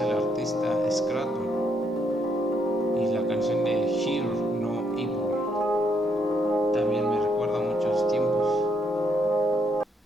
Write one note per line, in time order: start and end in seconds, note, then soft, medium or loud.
0.00 0.12 D#3 medium
0.00 0.18 F3 medium
0.00 0.18 G#3 medium
0.00 0.21 A#3 medium
0.00 3.71 C4 medium
0.13 0.54 D#3 medium
0.41 0.60 F3 medium
0.55 0.88 D#3 medium
0.69 0.88 F3 medium
0.84 1.25 G3 medium
1.12 2.52 A#3 medium
1.26 1.59 G3 medium
1.40 1.59 F3 medium
1.54 1.95 D3 medium
1.82 2.01 F3 medium
1.96 2.93 D3 medium
2.10 2.79 F3 medium
2.24 2.64 G3 medium
2.52 3.92 A#3 medium
2.66 2.99 G3 medium
2.80 2.99 F3 medium
2.94 3.35 D3 medium
3.22 3.41 F3 medium
3.36 4.33 D3 medium
3.51 4.19 F3 medium
3.64 4.05 G3 medium
3.92 8.21 A#3 medium
4.06 4.39 G3 medium
4.20 4.39 F3 medium
4.34 4.89 D3 medium
4.63 5.81 D4 medium
4.76 4.95 G3 medium
4.90 5.37 D3 medium
5.04 5.37 F3 medium
5.32 6.72 C4 medium
5.46 5.79 G#3 medium
5.61 7.00 G#4 medium
5.75 6.16 D#3 medium
6.03 6.21 F3 medium
6.17 7.13 D#3 medium
6.31 7.19 F3 medium
6.45 6.85 G#3 medium
6.73 8.12 C4 medium
6.87 7.19 G#3 medium
7.00 8.39 G#4 medium
7.14 7.56 D#3 medium
7.42 7.61 F3 medium
7.57 8.52 D#3 medium
7.71 8.59 F3 medium
7.85 8.25 G#3 medium
8.13 9.52 C4 medium
8.26 8.59 G#3 medium
8.40 9.83 G#4 medium
8.54 8.95 D#3 medium
8.82 9.02 F3 medium
8.96 9.83 D#3 medium
9.10 9.83 F3 medium
9.24 9.65 G#3 medium
9.53 9.83 C4 medium
9.66 9.83 G#3 medium
9.80 9.83 G4 medium